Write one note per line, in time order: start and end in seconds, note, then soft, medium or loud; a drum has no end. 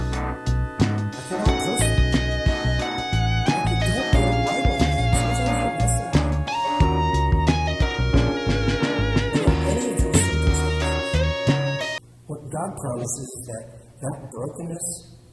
0.00 0.31 B1 medium
0.00 1.42 C#4 medium
0.00 1.43 D#4 medium
0.00 1.43 F#4 medium
0.00 1.43 A4 medium
0.00 4.09 B4 medium
0.00 4.10 D#5 medium
0.00 1.44 A5 medium
0.12 0.31 B2 medium
0.12 0.31 A3 medium
0.12 0.30 D#4 medium
0.12 0.29 F#4 medium
0.12 closed hi-hat medium
0.30 muted clean electric guitar stroke soft
0.46 0.62 B1 medium
0.46 muted clean electric guitar stroke soft
0.46 closed hi-hat medium
0.78 1.07 G#2 loud
0.78 0.98 B2 medium
0.78 0.98 A3 medium
0.78 0.97 D#4 medium
0.78 0.96 F#4 medium
0.78 snare loud
0.78 closed hi-hat medium
0.98 muted clean electric guitar stroke soft
0.98 closed hi-hat soft
1.13 muted clean electric guitar stroke soft
1.13 open hi-hat medium
1.31 1.45 A3 soft
1.31 1.46 D#4 medium
1.31 1.46 F#4 medium
1.45 1.65 B2 medium
1.45 1.64 A3 medium
1.45 4.10 C#4 medium
1.45 1.63 D#4 medium
1.45 4.10 D#4 medium
1.45 4.10 F#4 medium
1.45 1.63 F#4 medium
1.45 4.10 A4 medium
1.45 1.80 F#5 medium
1.45 6.76 G#5 medium
1.45 kick loud
1.45 closed hi-hat medium
1.64 muted clean electric guitar stroke soft
1.79 1.94 A1 loud
1.79 2.78 D#5 medium
1.79 muted clean electric guitar stroke soft
1.79 closed hi-hat medium
1.98 2.37 B1 medium
1.98 kick medium
2.12 muted clean electric guitar stroke soft
2.12 snare loud
2.12 closed hi-hat medium
2.31 closed hi-hat soft
2.45 2.65 B2 medium
2.45 2.65 A3 medium
2.45 2.64 D#4 medium
2.45 2.63 F#4 medium
2.45 muted fingered electric bass stroke soft
2.45 kick medium
2.45 snare soft
2.45 open hi-hat medium
2.64 2.77 B1 medium
2.64 muted clean electric guitar stroke soft
2.78 2.98 B2 medium
2.78 2.98 A3 medium
2.78 2.97 D#4 medium
2.78 2.96 F#4 medium
2.78 3.48 F#5 medium
2.78 closed hi-hat medium
2.98 muted clean electric guitar stroke soft
2.98 muted fingered electric bass stroke soft
2.98 closed hi-hat soft
3.12 3.40 A1 medium
3.12 muted clean electric guitar stroke soft
3.12 closed hi-hat medium
3.45 3.64 B2 medium
3.45 3.65 A3 medium
3.45 3.64 D#4 medium
3.45 3.63 F#4 medium
3.45 3.66 G#5 medium
3.45 snare loud
3.45 closed hi-hat medium
3.65 3.92 A1 loud
3.65 3.81 F#5 medium
3.65 muted clean electric guitar stroke soft
3.79 4.13 D#5 medium
3.79 muted clean electric guitar stroke soft
3.79 open hi-hat medium
3.98 4.12 A3 soft
3.98 4.13 D#4 medium
3.98 4.13 F#4 medium
4.13 4.40 A#1 loud
4.13 4.32 A#3 medium
4.13 6.76 C#4 medium
4.13 4.31 D4 medium
4.13 6.76 D4 medium
4.13 6.77 F4 medium
4.13 4.30 G#4 medium
4.13 6.77 G#4 medium
4.13 9.30 C#5 medium
4.13 4.30 C#5 medium
4.13 6.77 F5 medium
4.13 6.10 F5 loud
4.13 kick loud
4.13 closed hi-hat medium
4.31 muted clean electric guitar stroke soft
4.31 closed hi-hat soft
4.46 muted clean electric guitar stroke soft
4.46 closed hi-hat medium
4.65 muted fingered electric bass stroke soft
4.65 kick medium
4.79 4.95 D2 medium
4.79 muted clean electric guitar stroke soft
4.79 snare loud
4.79 closed hi-hat medium
4.98 5.64 A#1 medium
4.98 closed hi-hat soft
5.13 5.32 A#3 medium
5.13 5.32 D4 medium
5.13 5.31 G#4 medium
5.13 5.30 C#5 medium
5.13 kick medium
5.13 snare soft
5.13 open hi-hat medium
5.31 muted clean electric guitar stroke medium
5.46 5.65 A#3 medium
5.46 5.65 D4 medium
5.46 5.64 G#4 medium
5.46 5.64 C#5 medium
5.46 closed hi-hat medium
5.65 muted clean electric guitar stroke soft
5.80 5.95 A#1 medium
5.80 muted clean electric guitar stroke soft
5.80 closed hi-hat medium
6.13 6.40 D2 loud
6.13 6.32 A#3 medium
6.13 6.31 D4 medium
6.13 6.31 G#4 medium
6.13 6.30 C#5 medium
6.13 snare loud
6.13 closed hi-hat medium
6.32 muted clean electric guitar stroke soft
6.32 closed hi-hat soft
6.46 7.45 A#5 medium
6.46 muted clean electric guitar stroke soft
6.46 open hi-hat medium
6.65 6.80 D4 soft
6.65 6.81 G#4 soft
6.65 6.80 C#5 medium
6.80 7.07 D#2 loud
6.80 6.98 D#3 medium
6.80 6.99 C#4 medium
6.80 8.11 C#4 medium
6.80 8.12 F4 medium
6.80 8.11 F#4 medium
6.80 6.98 F#4 medium
6.80 6.98 A#4 medium
6.80 8.12 A#4 medium
6.80 8.12 D#5 medium
6.80 8.12 A#5 medium
6.80 kick loud
6.80 closed hi-hat medium
6.99 muted clean electric guitar stroke soft
7.13 7.28 C#2 loud
7.13 muted clean electric guitar stroke soft
7.13 closed hi-hat medium
7.32 7.71 D#2 medium
7.32 kick medium
7.47 7.66 G#5 medium
7.47 muted clean electric guitar stroke soft
7.47 snare loud
7.47 closed hi-hat medium
7.66 7.81 D#5 medium
7.66 closed hi-hat soft
7.79 7.98 D#3 medium
7.79 7.98 C#4 medium
7.79 7.98 F#4 medium
7.79 7.97 A#4 medium
7.79 9.44 A#4 loud
7.79 muted fingered electric bass stroke soft
7.79 kick medium
7.79 closed hi-hat medium
7.98 8.11 B1 medium
7.98 muted clean electric guitar stroke soft
8.13 8.29 A#1 loud
8.13 8.32 A#2 medium
8.13 8.32 G#3 medium
8.13 9.44 C#4 medium
8.13 8.31 C#4 medium
8.13 9.44 D4 medium
8.13 8.30 D4 medium
8.13 9.45 F4 medium
8.13 9.45 G#4 medium
8.13 9.30 F5 medium
8.13 9.30 G#5 medium
8.13 kick medium
8.13 snare medium
8.31 muted clean electric guitar stroke medium
8.46 8.73 G#1 medium
8.46 muted clean electric guitar stroke soft
8.46 snare medium
8.68 snare medium
8.80 8.99 A#2 medium
8.80 8.99 G#3 medium
8.80 8.99 C#4 medium
8.80 8.98 D4 medium
8.80 snare medium
8.98 9.25 G#1 medium
8.98 muted clean electric guitar stroke soft
9.14 muted clean electric guitar stroke soft
9.14 snare medium
9.32 9.48 G#3 soft
9.32 9.47 C#4 medium
9.32 9.47 D4 medium
9.32 muted fingered electric bass stroke soft
9.32 snare medium
9.46 9.74 D#2 medium
9.46 9.66 D#3 medium
9.46 11.98 C#4 medium
9.46 9.66 C#4 medium
9.46 11.98 F4 medium
9.46 11.98 F#4 medium
9.46 9.66 F#4 medium
9.46 11.98 A#4 medium
9.46 9.66 A#4 medium
9.46 11.98 C#5 medium
9.46 11.98 D#5 medium
9.46 11.98 A#5 medium
9.46 kick loud
9.46 crash medium
9.66 muted clean electric guitar stroke soft
9.66 snare soft
9.66 closed hi-hat soft
9.81 muted clean electric guitar stroke soft
9.81 closed hi-hat medium
9.99 muted fingered electric bass stroke soft
9.99 kick medium
9.99 closed hi-hat soft
10.14 10.28 F#2 medium
10.14 10.83 A#4 medium
10.14 muted clean electric guitar stroke soft
10.14 snare loud
10.14 closed hi-hat medium
10.32 10.98 D#2 medium
10.32 closed hi-hat soft
10.47 10.65 D#3 medium
10.47 10.66 C#4 medium
10.47 10.65 F#4 medium
10.47 10.64 A#4 medium
10.47 kick medium
10.47 open hi-hat medium
10.65 muted clean electric guitar stroke soft
10.80 10.99 D#3 medium
10.80 10.99 C#4 medium
10.80 10.99 F#4 medium
10.80 10.98 A#4 medium
10.80 11.12 C#5 medium
10.80 closed hi-hat medium
10.99 muted clean electric guitar stroke soft
11.13 11.28 D#2 medium
11.13 11.77 C#5 medium
11.13 muted clean electric guitar stroke soft
11.13 closed hi-hat medium
11.47 11.74 C#3 medium
11.47 11.65 D#3 medium
11.47 11.66 C#4 medium
11.47 11.65 F#4 medium
11.47 11.65 A#4 medium
11.47 snare medium
11.47 closed hi-hat medium
11.66 muted clean electric guitar stroke soft
11.80 11.98 D#5 medium
11.80 muted clean electric guitar stroke soft
11.80 open hi-hat medium